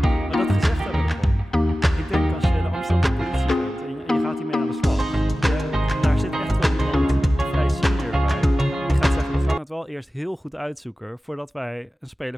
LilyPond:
<<
  \new Staff \with { instrumentName = "Clean electric guitar" } { \time 4/4 \key aes \major \tempo 4 = 100 <bes ees' g'>16 r16 <bes ees' g'>16 <bes ees' g'>16 r16 <bes ees' g'>16 <bes ees' g'>16 r4. r16 <bes ees' g'>16 r16 | <c' f' aes'>16 r16 <c' f' aes'>16 <c' f' aes'>16 r16 <c' f' aes'>16 <c' f' aes'>16 r2 r16 | r16 <ees' aes' c''>16 <ees' aes' c''>16 r8. <ees' aes' c''>16 <ees' aes' c''>16 r8 <ees' aes' c''>16 r8 <ees' aes' c''>16 <f' aes' des''>16 r16 | r16 <f' aes' des''>16 <f' aes' des''>16 r8. <f' aes' des''>16 <f' aes' des''>16 r16 <f' aes' des''>16 <f' aes' des''>16 r16 <f' aes' des''>16 r8 <f' aes' des''>16 | }
  \new Staff \with { instrumentName = "Synth pluck" } { \time 4/4 \key aes \major <bes ees' g'>16 r16 <bes ees' f'>4~ <bes ees' f'>16 r8. <bes ees' g'>8. r16 <bes ees' g'>8 | r4 <c' f' aes'>8 r16 <c' f' aes'>16 r8. <bes ees' g'>8 r16 <bes ees' g'>16 r16 | <c' ees' aes'>8. r16 <c' ees' bes'>8. r16 <c' ees' aes'>8. r16 <c' ees' aes'>8 <des' f' aes'>8~ | <des' f' aes'>8. r16 <des' f' aes'>8. r16 <des' f' aes'>8. r16 <des' f' aes'>8. r16 | }
  \new Staff \with { instrumentName = "Analog synth pad" } { \clef bass \time 4/4 \key aes \major << { r1 | r1 | <c ees ees'>2.~ <c ees ees'>8 <des f f'>8~ | <des f f'>1 | } \\ { r1 | r1 | aes1~ | aes1 | } >> }
  \new Staff \with { instrumentName = "FM bass" } { \clef bass \time 4/4 \key aes \major ees,8. g,16 ees,8 ees,8 g,8 ees,8 ees,8 ees,8 | f,8. f,16 aes,8 c,8 r2 | aes,,8 aes,,8 r8 aes,,8 aes,8 r16 aes,,16 r16 c,16 des,16 c,16 | des,8 des,8 r8 des,8 des16 des16 r16 des,16 des,8 des,8 | }
  \new DrumStaff \with { instrumentName = "Drums" } \drummode { \time 4/4 bd4 <hc bd sn>8. hc16 bd4 <hc bd sn>4 | bd4 <hc bd sn>8. hc16 r4 r4 | <cymc hh bd>16 hh8 hh16 <hc hh bd sn>16 hh8 <hc hh>16 <hh bd>16 hh8 hh16 <hc hh bd sn>16 hh8 hh16 | <hh bd>16 hh8 hh16 <hc hh bd sn>16 hh8 <hc hh>16 <hh bd>16 hh8 hh16 <hc hh bd sn>16 hh8 hh16 | }
>>